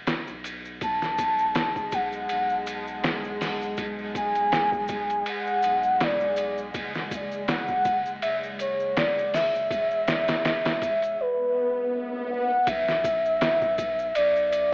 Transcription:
0.07 sub bass E1, snare, ride, maracas
0.27 sub bass B1, maracas
0.44 ride, maracas
0.65 maracas
0.81 sub bass B1, synth drone G#3, soft synth lead A5, kick, ride, maracas
1.02 snare, maracas
1.18 kick, ride, maracas
1.39 maracas
1.55 snare, ride, maracas
1.76 kick, maracas
1.92 soft synth lead F#5, kick, ride, maracas
2.12 maracas
2.29 sub bass B1, ride, maracas
2.49 maracas
2.67 ride, maracas
2.87 maracas
3.03 snare, ride, maracas
3.24 maracas
3.41 snare, open hi-hat, maracas
3.62 maracas
3.77 sub bass B1, kick, ride, maracas
3.99 maracas
4.15 soft synth lead G#5, kick, ride, maracas
4.35 ride, maracas
4.52 snare, ride, maracas
4.72 kick, maracas
4.88 kick, ride, maracas
5.10 ride, maracas
5.26 soft synth lead F#5, ride, maracas
5.47 maracas
5.62 sub bass B1, ride, maracas
5.83 maracas
6.00 soft synth lead D5, snare, ride, maracas
6.20 maracas
6.36 ride, maracas
6.58 maracas
6.74 sub bass F#1, kick, ride, maracas
6.95 snare, maracas
7.11 kick, ride, maracas
7.32 maracas
7.48 soft synth lead F#5, snare, ride, maracas
7.68 kick, maracas
7.85 kick, ride, maracas
8.06 maracas
8.22 sub bass F#1, soft synth lead E5, ride, maracas
8.44 maracas
8.59 soft synth lead C#5, ride, maracas
8.80 maracas
8.96 soft synth lead D5, snare, ride, maracas
9.18 maracas
9.33 soft synth lead E5, snare, open hi-hat, maracas
9.55 maracas
9.70 sub bass E1, kick, ride, maracas
9.91 maracas
10.08 snare, ride, maracas
10.28 snare, ride, maracas
10.45 snare, ride, maracas
10.65 snare, ride, maracas
10.81 soft synth lead E5, kick, ride, maracas
11.02 ride, maracas
11.18 soft synth lead B4, swell
12.31 soft synth lead F#5
12.67 sub bass B1, soft synth lead E5, kick, ride, maracas
12.88 snare, maracas
13.04 kick, ride, maracas
13.25 maracas
13.41 snare, ride, maracas
13.61 kick, maracas
13.78 kick, ride, maracas
13.99 maracas
14.15 sub bass B1, soft synth lead D5, ride, maracas
14.36 maracas
14.51 soft synth lead D5, ride, maracas

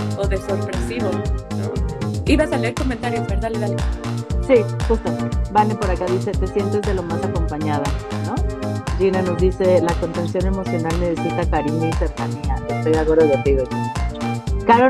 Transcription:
Already playing: analog synth pad D#3 G#3 C4
0.00 fm bass G#2
0.11 closed hi-hat, shaker
0.23 fm bass G#1, analog polysynth C4 G4 G#4 D#5, kick, shaker
0.36 closed hi-hat, shaker
0.49 fm bass G#2, open hi-hat, shaker
0.62 closed hi-hat, shaker
0.74 fm bass G#1, kick, clap, shaker
0.87 closed hi-hat, shaker
1.00 fm bass G#2, analog polysynth C4 G4 G#4 D#5, open hi-hat, shaker
1.12 fm bass G#2, closed hi-hat, shaker
1.25 fm bass G#1, kick, shaker
1.38 closed hi-hat, shaker
1.51 fm bass G#2, open hi-hat, shaker
1.63 analog polysynth C4 G4 G#4 A#4, closed hi-hat, shaker
1.76 fm bass G#1, kick, high tom, shaker
1.89 closed hi-hat, mid tom, shaker
2.01 fm bass G#2, mid tom, open hi-hat, shaker
2.14 closed hi-hat, floor tom, shaker
2.27 fm bass A#1, analog polysynth A#3 F4 A4 D5, analog synth pad A#3 D4 A4, kick, shaker
2.40 closed hi-hat, shaker
2.52 fm bass A#2, open hi-hat, shaker
2.65 closed hi-hat, shaker
2.78 fm bass A#1, kick, clap, shaker
2.91 closed hi-hat, shaker
3.03 fm bass A#2, analog polysynth A#3 F4 A4 F5, open hi-hat, shaker
3.16 fm bass A#2, closed hi-hat, shaker
3.29 fm bass A#1, kick, shaker
3.42 closed hi-hat, shaker
3.54 fm bass A#2, open hi-hat, shaker
3.67 analog polysynth A#3 F4 A4 D5, closed hi-hat, shaker
3.80 fm bass A#1, kick, clap, shaker
3.92 closed hi-hat, shaker
4.05 fm bass A#2, clap, open hi-hat, shaker
4.18 closed hi-hat, shaker
4.30 fm bass A#1, analog polysynth A#3 F4 A4 D5, kick, shaker
4.43 closed hi-hat, shaker
4.56 fm bass A#2, open hi-hat, shaker
4.69 closed hi-hat, shaker
4.81 fm bass A#1, kick, clap, shaker
4.94 closed hi-hat, shaker
5.06 fm bass A#2, analog polysynth A#3 F4 A4 D5, open hi-hat, shaker
5.19 fm bass A#2, closed hi-hat, shaker
5.32 fm bass A#1, kick, shaker
5.45 closed hi-hat, shaker
5.57 fm bass A#2, open hi-hat, shaker
5.70 analog polysynth A#3 F4 A4 D5, closed hi-hat, shaker
5.83 fm bass A#1, kick, clap, shaker
5.96 closed hi-hat, shaker
6.08 fm bass A#2, clap, open hi-hat, shaker
6.21 closed hi-hat, shaker
6.33 fm bass G#1, analog synth pad G#3 C4 G5, analog polysynth C4 G4 G#4 D#5, kick, shaker
6.46 closed hi-hat, shaker
6.59 fm bass G#2, open hi-hat, shaker
6.72 closed hi-hat, shaker
6.84 fm bass G#1, kick, clap, shaker
6.97 closed hi-hat, shaker
7.10 fm bass G#2, analog polysynth C4 G4 G#4 D#5, open hi-hat, shaker
7.23 fm bass G#2, closed hi-hat, shaker
7.36 fm bass G#1, kick, shaker
7.48 closed hi-hat, shaker
7.61 fm bass G#2, open hi-hat, shaker
7.73 analog polysynth C4 G4 G#4 D#5, closed hi-hat, shaker
7.86 fm bass G#1, kick, clap, shaker
7.99 closed hi-hat, shaker
8.12 fm bass G#2, clap, open hi-hat, shaker
8.24 closed hi-hat, shaker
8.37 fm bass G#1, analog polysynth C4 G4 G#4 D#5, kick, shaker
8.50 closed hi-hat, shaker
8.62 fm bass G#2, open hi-hat, shaker
8.75 closed hi-hat, shaker
8.88 fm bass G#1, kick, clap, shaker
9.01 closed hi-hat, shaker
9.13 fm bass G#2, analog polysynth C4 G4 G#4 D#5, open hi-hat, shaker
9.26 fm bass G#2, closed hi-hat, shaker
9.39 fm bass G#1, kick, shaker
9.52 closed hi-hat, shaker
9.64 fm bass G#2, open hi-hat, shaker
9.77 analog polysynth C4 G4 G#4 D#5, closed hi-hat, shaker
9.90 fm bass G#1, kick, clap, shaker
10.03 closed hi-hat, shaker
10.15 fm bass G#2, clap, open hi-hat, shaker
10.28 closed hi-hat, shaker
10.40 fm bass A#1, analog polysynth A#3 A4 D5, analog synth pad A#3 D4 A4, kick, closed hi-hat, shaker
10.53 shaker
10.66 fm bass A#2, flute F5, open hi-hat, shaker
10.79 shaker
10.91 fm bass A#1, kick, clap, closed hi-hat, shaker
11.04 shaker
11.16 fm bass A#2, analog polysynth A#3 A4 D5, flute G5, open hi-hat, shaker
11.29 fm bass A#2, shaker
11.42 fm bass A#1, kick, closed hi-hat, shaker
11.55 analog polysynth A#3 A4 D5, flute A5, shaker
11.68 fm bass A#2, open hi-hat, shaker
11.80 flute G5, shaker
11.93 fm bass A#1, kick, clap, closed hi-hat, shaker
12.06 shaker
12.18 fm bass A#2, clap, open hi-hat, shaker
12.31 shaker
12.44 fm bass A#1, analog polysynth A#3 A4 D5, kick, closed hi-hat, shaker
12.57 shaker
12.69 fm bass A#2, flute F5, open hi-hat, shaker
12.82 shaker
12.95 fm bass A#1, kick, clap, closed hi-hat, shaker
13.08 shaker
13.20 fm bass A#2, flute G5, open hi-hat, shaker
13.33 fm bass A#2, shaker
13.45 fm bass A#1, analog polysynth A#3 A4 D5, kick, closed hi-hat, shaker
13.59 shaker
13.71 fm bass A#2, flute A5, open hi-hat, shaker
13.84 shaker
13.96 fm bass A#1, flute F5, kick, clap, closed hi-hat, shaker
14.09 analog polysynth A#3 A4 D5, shaker
14.22 fm bass A#2, flute G5, clap, open hi-hat, shaker
14.34 shaker
14.47 fm bass G#1, analog polysynth G#3 G4 C5, analog synth pad G#3 C4 G4, kick, closed hi-hat, shaker
14.60 shaker
14.73 fm bass G#2, flute F5, open hi-hat, shaker

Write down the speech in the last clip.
o de sorpresivo, mm. ¿no? Ibas a leer comentarios, ¿verdad? Dale, dale. Sí, justo. Vane por acá dice, te sientes de lo más acompañada, ¿no? Gina nos dice, la contención emocional necesita cariño y cercanía. Estoy de acuerdo contigo, Gina. Caro